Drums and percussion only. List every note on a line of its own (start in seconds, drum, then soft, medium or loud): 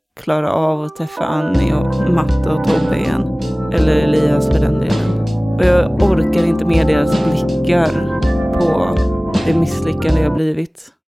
1.54 kick medium
1.54 closed hi-hat medium
1.92 closed hi-hat soft
2.29 kick medium
2.29 closed hi-hat medium
2.67 snare medium
2.67 closed hi-hat medium
3.04 closed hi-hat soft
3.41 closed hi-hat medium
3.78 kick medium
3.78 closed hi-hat medium
4.16 closed hi-hat soft
4.51 kick medium
4.51 closed hi-hat medium
4.90 snare medium
4.90 closed hi-hat medium
5.27 closed hi-hat soft
5.63 kick medium
5.63 closed hi-hat medium
6.00 kick medium
6.00 closed hi-hat medium
6.38 closed hi-hat soft
6.74 kick medium
6.74 closed hi-hat medium
7.12 snare medium
7.12 closed hi-hat medium
7.48 closed hi-hat soft
7.85 closed hi-hat medium
8.22 kick medium
8.22 closed hi-hat medium
8.60 closed hi-hat soft
8.97 kick medium
8.97 closed hi-hat medium
9.34 snare medium
9.34 closed hi-hat medium
9.71 closed hi-hat soft
10.08 kick medium
10.08 closed hi-hat medium